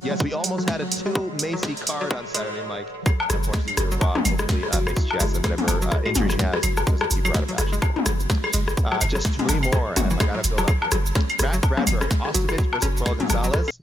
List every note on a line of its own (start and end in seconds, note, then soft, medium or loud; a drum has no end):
0.00 2.58 E3 medium
0.00 2.58 F#3 medium
0.00 2.58 F#4 medium
0.00 2.58 A4 medium
0.00 2.58 C#5 medium
0.00 2.58 F#5 medium
0.11 0.17 G#3 medium
0.20 0.29 G#3 medium
0.20 kick loud
0.44 open hi-hat medium
0.58 0.62 F#3 medium
0.68 kick loud
0.68 snare medium
0.82 0.86 F#3 medium
0.92 open hi-hat loud
1.06 1.12 G#3 medium
1.15 1.24 G#3 medium
1.15 kick loud
1.39 open hi-hat medium
1.53 1.57 F#3 medium
1.63 1.72 G#3 medium
1.63 kick loud
1.63 snare medium
1.77 open hi-hat soft
1.87 open hi-hat medium
2.01 2.05 F#3 medium
2.11 2.19 G#3 medium
2.11 kick loud
2.34 2.43 G#3 medium
2.34 open hi-hat loud
3.06 3.12 F#3 medium
3.06 kick loud
3.06 cross-stick soft
3.06 cabasa soft
3.06 claves medium
3.20 low woodblock medium
3.30 3.50 F#1 loud
3.30 3.36 F#3 medium
3.30 cross-stick medium
3.30 open hi-hat medium
3.30 cabasa medium
3.43 cabasa medium
3.53 3.62 G#3 medium
3.53 kick loud
3.53 cross-stick soft
3.53 snare loud
3.53 cabasa soft
3.68 open hi-hat soft
3.68 claves medium
3.77 3.98 F#1 loud
3.77 cross-stick medium
3.77 open hi-hat loud
3.77 cabasa medium
3.91 3.96 F#3 medium
3.91 cabasa medium
4.01 kick loud
4.01 cabasa soft
4.01 low woodblock medium
4.15 4.19 F#3 medium
4.15 cross-stick soft
4.15 mid tom medium
4.25 4.45 F#1 medium
4.25 open hi-hat loud
4.25 cabasa medium
4.25 claves medium
4.39 4.45 G#3 medium
4.39 cross-stick medium
4.39 cabasa soft
4.49 kick loud
4.49 snare loud
4.49 cabasa soft
4.63 cross-stick soft
4.73 4.93 F#1 loud
4.73 4.79 F#3 medium
4.73 4.82 F#4 medium
4.73 open hi-hat medium
4.73 cabasa medium
4.87 4.93 F#4 medium
4.87 cross-stick medium
4.87 cabasa soft
4.87 claves medium
4.96 5.02 F#3 medium
4.96 5.16 E4 loud
4.96 kick loud
4.96 cabasa soft
5.11 low woodblock medium
5.20 5.41 F#1 loud
5.20 5.29 G#3 medium
5.20 cross-stick soft
5.20 open hi-hat medium
5.20 cabasa medium
5.34 cabasa medium
5.44 kick loud
5.44 cross-stick medium
5.44 snare loud
5.44 cabasa soft
5.44 claves medium
5.58 5.62 F#3 medium
5.58 open hi-hat soft
5.58 mid tom medium
5.68 5.88 F#1 medium
5.68 cross-stick soft
5.68 open hi-hat medium
5.68 cabasa medium
5.68 low woodblock medium
5.82 5.86 F#3 medium
5.82 cabasa medium
5.92 kick loud
5.92 cross-stick medium
5.92 cabasa soft
6.06 6.12 G#3 medium
6.06 6.12 F#4 medium
6.06 claves medium
6.15 6.36 F#1 medium
6.15 6.25 F#4 medium
6.15 open hi-hat loud
6.15 mid tom medium
6.15 cabasa medium
6.30 cross-stick soft
6.30 cabasa medium
6.39 6.45 F#3 medium
6.39 kick loud
6.39 snare medium
6.39 cabasa soft
6.53 cross-stick medium
6.63 6.83 F#1 loud
6.63 6.69 F#3 medium
6.63 open hi-hat medium
6.63 cabasa loud
6.63 claves medium
6.77 cross-stick soft
6.77 cabasa medium
6.77 low woodblock medium
6.87 6.96 G#3 medium
6.87 kick loud
6.87 cabasa soft
7.01 cross-stick medium
7.01 low woodblock medium
7.11 7.31 F#1 loud
7.11 open hi-hat medium
7.11 cabasa loud
7.25 7.29 F#3 medium
7.25 cabasa medium
7.25 claves medium
7.34 kick loud
7.34 cross-stick soft
7.34 snare loud
7.34 cabasa soft
7.49 7.53 F#3 medium
7.49 open hi-hat soft
7.58 7.79 F#1 medium
7.58 cross-stick medium
7.58 open hi-hat loud
7.58 cabasa medium
7.72 7.79 G#3 medium
7.72 cabasa medium
7.82 kick loud
7.82 cross-stick soft
7.82 cabasa soft
7.82 claves medium
7.82 low woodblock medium
7.96 mid tom medium
8.06 8.26 F#1 medium
8.06 8.12 F#3 medium
8.06 cross-stick medium
8.06 open hi-hat loud
8.06 cabasa medium
8.20 cabasa medium
8.30 8.36 F#3 medium
8.30 kick loud
8.30 snare medium
8.30 cabasa soft
8.44 cross-stick soft
8.44 claves medium
8.53 8.74 F#1 loud
8.53 8.62 G#3 medium
8.53 open hi-hat loud
8.53 cabasa loud
8.68 cross-stick medium
8.68 cabasa medium
8.77 kick loud
8.77 cabasa soft
8.91 8.96 F#3 medium
8.91 cross-stick soft
8.91 low woodblock medium
9.01 9.22 F#1 loud
9.01 open hi-hat medium
9.01 cabasa loud
9.01 claves medium
9.15 9.19 F#3 medium
9.15 cross-stick medium
9.15 cabasa medium
9.25 kick loud
9.25 snare loud
9.25 cabasa soft
9.39 9.45 G#3 medium
9.39 open hi-hat soft
9.39 mid tom medium
9.49 9.69 F#1 loud
9.49 cross-stick soft
9.49 open hi-hat medium
9.49 cabasa medium
9.49 low woodblock medium
9.63 cabasa medium
9.63 claves medium
9.73 9.79 F#3 medium
9.73 kick loud
9.73 cross-stick medium
9.73 cabasa soft
9.96 10.17 F#1 medium
9.96 10.02 F#4 loud
9.96 cross-stick soft
9.96 open hi-hat loud
9.96 mid tom medium
9.96 cabasa loud
10.10 10.15 E3 medium
10.10 cabasa medium
10.20 10.24 G#3 medium
10.20 kick loud
10.20 cross-stick medium
10.20 snare medium
10.20 cabasa soft
10.20 claves medium
10.34 10.38 F#3 medium
10.44 10.64 E1 medium
10.44 open hi-hat medium
10.44 cabasa loud
10.58 10.61 F#3 medium
10.58 cross-stick soft
10.58 cabasa medium
10.58 low woodblock medium
10.68 10.74 F#3 medium
10.68 kick loud
10.68 cross-stick soft
10.68 cabasa soft
10.68 claves medium
10.82 low woodblock medium
10.91 11.12 F#1 loud
10.91 10.98 F#3 medium
10.91 cross-stick medium
10.91 open hi-hat medium
10.91 cabasa medium
11.06 cabasa medium
11.15 11.19 C#4 medium
11.15 kick loud
11.15 cross-stick soft
11.15 snare medium
11.15 cabasa soft
11.30 open hi-hat soft
11.30 claves medium
11.39 11.60 F#1 loud
11.39 cross-stick medium
11.39 open hi-hat loud
11.39 cabasa medium
11.53 11.57 F#3 medium
11.53 cabasa medium
11.63 kick loud
11.63 cabasa soft
11.63 low woodblock medium
11.77 11.81 F#3 medium
11.77 cross-stick soft
11.77 mid tom medium
11.87 12.07 F#1 medium
11.87 open hi-hat medium
11.87 cabasa loud
11.87 claves medium
12.01 12.03 C#4 medium
12.01 cross-stick medium
12.01 cabasa medium
12.11 kick loud
12.11 snare medium
12.11 cabasa soft
12.25 cross-stick soft
12.34 12.55 F#1 loud
12.34 12.40 F#3 medium
12.34 12.43 F#4 medium
12.34 open hi-hat loud
12.34 cabasa loud
12.49 12.55 F#4 medium
12.49 cross-stick medium
12.49 cabasa soft
12.49 claves medium
12.58 12.64 F#3 medium
12.58 kick loud
12.58 cabasa soft
12.73 low woodblock medium
12.82 13.02 F#1 loud
12.82 12.86 C#4 medium
12.82 cross-stick soft
12.82 open hi-hat medium
12.82 cabasa medium
12.97 cabasa soft
13.06 kick loud
13.06 cross-stick medium
13.06 snare medium
13.06 cabasa soft
13.06 claves medium
13.20 13.24 F#3 medium
13.20 open hi-hat soft
13.20 mid tom medium
13.30 13.50 F#1 loud
13.30 cross-stick soft
13.30 open hi-hat medium
13.30 cabasa medium
13.30 low woodblock medium
13.44 13.48 F#3 medium
13.44 cabasa medium
13.53 13.63 A4 medium
13.53 kick loud
13.53 cross-stick medium
13.53 cabasa soft